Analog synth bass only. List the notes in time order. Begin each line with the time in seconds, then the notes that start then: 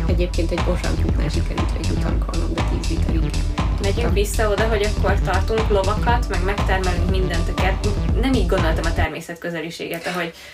0.34 E1
0.84 E1
0.97 E1
1.34 E1
1.84 D1
2.34 E1
2.84 E1
2.97 E1
3.34 E1
3.84 D1
4.34 E1
4.84 E1
4.97 E1
5.34 E1
5.84 D1
6.34 E1
6.84 E1
6.97 E1
7.34 E1
7.84 D1
8.34 E1
8.84 E1
8.97 E1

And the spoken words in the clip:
Egyébként egy Osankútnál sikerült végül tankolnom, de 10 literig Tudtam. Megyünk vissza oda, hogy akkor tartunk lovakat, meg megtermelünk mindent a kert. Nem így gondoltam a természet közeliséget, ahogy